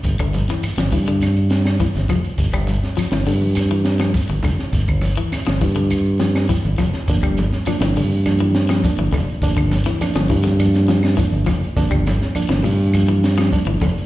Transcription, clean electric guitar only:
\new Staff \with { instrumentName = "Clean electric guitar" } { \clef bass \time 4/4 \key g \dorian \tempo 4 = 102 r16 d8 e8 f16 e16 d8 r8. e8 f8 | r16 g8 r16 f16 e16 d8 r16 e8 f8 r16 d8 | r8. e8 f16 e16 d8 r16 f8 e8 f8 | r16 g8 r16 f16 e16 d8 r16 e8 f8 e16 d8 |
r16 d8 e8 f16 e16 d8 r16 f8 e8 f8 | r16 g8 r8 e16 bes,8 r16 e8 f8 e16 d8 | }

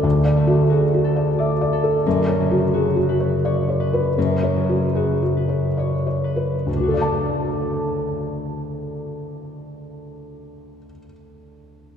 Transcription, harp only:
\new Staff \with { instrumentName = "Harp" } { \time 3/4 \key d \major \tempo 4 = 73 <d a fis' a' d''>8 a8 fis'8 a'8 d''8 a'8 | fis,8 cis8 fis'8 b'8 cis''8 b'8 | fis,8 cis8 fis'8 b'8 cis''8 b'8 | <d d' fis' a' d'' a''>2.~ |
<d d' fis' a' d'' a''>2. | }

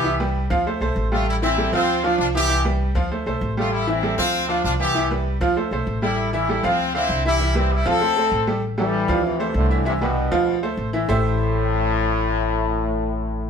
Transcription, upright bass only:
\new Staff \with { instrumentName = "Upright bass" } { \clef bass \time 4/4 \key a \minor \tempo 4 = 196 c,4. d,4 b,,8 a,,4~ | a,,4. d,4. c,4~ | c,4. d,4 b,,8 a,,4~ | a,,4. d,4. c,4~ |
c,4. d,4 b,,8 a,,4~ | a,,4. d,4. c,4~ | c,4. d,4. a,,4~ | a,,4. d,4. c,4~ |
c,4. d,4. a,,4 | a,,1~ | a,,1 | }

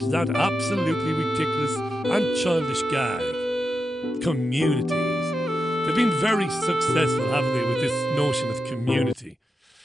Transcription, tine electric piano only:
\new Staff \with { instrumentName = "Tine electric piano" } { \time 4/4 \key b \phrygian \tempo 4 = 105 <a, b c' e' g'>2.~ <a, b c' e' g'>8 <b d' fis' a'>8~ | <b d' fis' a'>2. <b d' fis' a'>4 | <e b d' fis' g'>1 | <b, c' dis' fis' g' a'>2.~ <b, c' dis' fis' g' a'>8 <a, c' e' g' ais' b'>8 | }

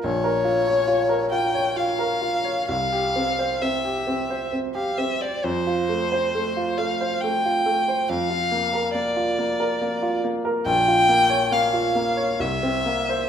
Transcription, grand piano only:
\new Staff \with { instrumentName = "Grand piano" } { \time 3/4 \key bes \lydian \tempo 4 = 68 bes,,16 bes'16 f'16 des''16 f'16 bes'16 f'16 des''16 f'16 bes'16 f'16 des''16 | c,16 g'16 c'16 c''16 c'16 g'16 c'16 c''16 c'16 g'16 c'16 c''16 | f,16 f'16 a16 c''16 a16 f'16 a16 c''16 a16 f'16 a16 c''16 | f,16 f'16 bes16 bes'16 bes16 f'16 bes16 bes'16 bes16 f'16 bes16 bes'16 |
bes,,16 f'16 bes16 des''16 bes16 f'16 bes16 des''16 c,16 c'16 bes16 c''16 | }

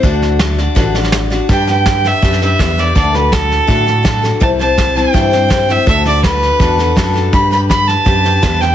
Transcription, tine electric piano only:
\new Staff \with { instrumentName = "Tine electric piano" } { \clef bass \time 4/4 \key g \major \tempo 4 = 164 d,2 a,,2 | g,2 fis,4 e,4 | d,2 a,2 | c,2 g,2 |
d,2 e,4 fis,4 | g,2 fis,4 e,4 | }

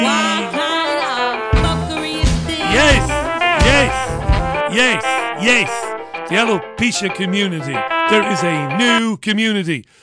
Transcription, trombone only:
\new Staff \with { instrumentName = "Trombone" } { \time 4/4 \key f \major \tempo 4 = 187 e'8 g8 bes8 d'8 e'8 d'8 c'8 b8 | a4. r2 r8 | g'8 e'8 c'8 d'8 e'8 f'8 d'8 b8 | c'8 e8 g8 c'8 d'8 f8 a8 c'8 |
bes8 d8 g8 bes8 a8 c8 e8 a8~ | a8 r2. r8 | c'8 e'4 c'4. c'8 e'8 | }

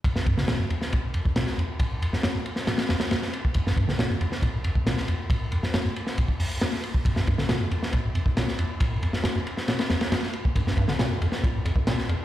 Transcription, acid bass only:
\new Staff \with { instrumentName = "Acid bass" } { \clef bass \time 4/4 \key g \minor \tempo 4 = 137 g,16 g,16 g,16 d16 bes,16 g,16 f,16 r16 bes,16 g,16 f,16 g,16 bes,16 r16 f,16 r16 | bes,16 g,16 f,16 g,16 g,16 g,16 r8 bes,16 r16 f,16 r16 g,16 r8. | g,16 g,16 g,16 d16 bes,16 g,16 f,16 r16 bes,16 g,16 f,16 g,16 bes,16 r16 f,16 r16 | bes,16 g,16 f,16 g,16 g,16 g,16 r8 bes,16 r16 f,16 r16 g,16 r8. |
g,16 g,16 g,16 d16 bes,16 g,16 f,16 r16 bes,16 g,16 f,16 g,16 bes,16 r16 f,16 r16 | bes,16 g,16 f,16 g,16 g,16 g,16 r8 bes,16 r16 f,16 r16 g,16 r8. | g,16 g,16 g,16 d16 bes,16 g,16 f,16 r16 bes,16 g,16 f,16 g,16 bes,16 r16 f,16 r16 | }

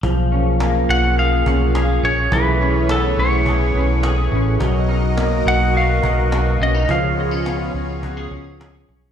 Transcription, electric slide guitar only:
\new Staff \with { instrumentName = "Electric slide guitar" } { \time 4/4 \key ais \phrygian \tempo 4 = 105 r4. fis''8 eis''4. cis''8 | b'4 a'8 cis''2 r8 | r4. fis''8 eis''4. dis''8 | eis''2. r4 | }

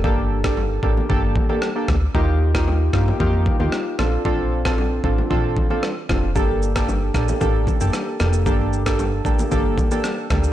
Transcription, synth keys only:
\new Staff \with { instrumentName = "Synth keys" } { \time 4/4 \key g \minor \tempo 4 = 114 <bes d' g' a'>8. <bes d' g' a'>8. <bes d' g' a'>8 <bes d' g' a'>8. <bes d' g' a'>16 r16 <bes d' g' a'>16 r8 | <bes ees' f' g'>8. <bes ees' f' g'>8. <bes ees' f' g'>8 <bes ees' f' g'>8. <bes ees' f' g'>8. <c' d' f' a'>8 | <c' d' f' a'>8. <c' d' f' a'>8. <c' d' f' a'>8 <c' d' f' a'>8. <c' d' f' a'>16 r8 <c' d' f' a'>8 | <bes d' g' a'>8. <bes d' g' a'>8. <bes d' g' a'>8 <bes d' g' a'>8. <bes d' g' a'>8. <bes d' g' a'>8 |
<bes d' g' a'>8. <bes d' g' a'>8. <bes d' g' a'>8 <bes d' g' a'>8. <bes d' g' a'>8. <bes d' g' a'>8 | }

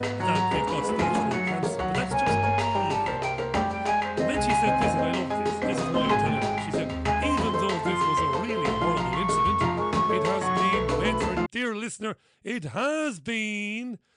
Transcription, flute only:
\new Staff \with { instrumentName = "Flute" } { \time 4/4 \key f \minor \tempo 4 = 188 r8 bes''4. ces'''4 aes''4 | ges''8 r2 aes''4. | bes''4 a''4 g''8 r4 g''8 | aes''8 c''8 ees''8 aes''2~ aes''8 |
r2 ees'''8 c'''8 aes''8 g''8~ | \key bes \dorian g''8 r4. aes''8 c'''8 c'''4 | a''8 c'''4. a''8 c'''8 c'''4 | bes''8 des'''4. bes''8 des'''8 des'''4 |
a''8 des'''4. r8 b''8 a''4 | }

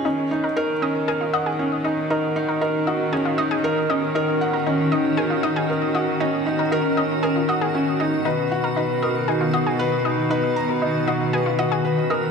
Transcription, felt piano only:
\new Staff \with { instrumentName = "Felt piano" } { \time 4/4 \key ees \minor \tempo 4 = 117 des'8 ees'8 bes'8 des'8 bes'8 ges''8 des'8 ees'8 | bes'8 ees'8 bes'8 ges'8 des'8 ees'8 bes'8 des'8 | bes'8 ges''8 des'8 ees'8 bes'8 ees'8 bes'8 ges'8 | des'8 ees'8 bes'8 des'8 bes'8 ges''8 des'8 ees'8 |
b'8 fis'8 b'8 ais'8 dis'8 fis'8 b'8 dis'8 | b'8 ais''8 dis'8 fis'8 b'8 fis'8 b'8 ais'8 | }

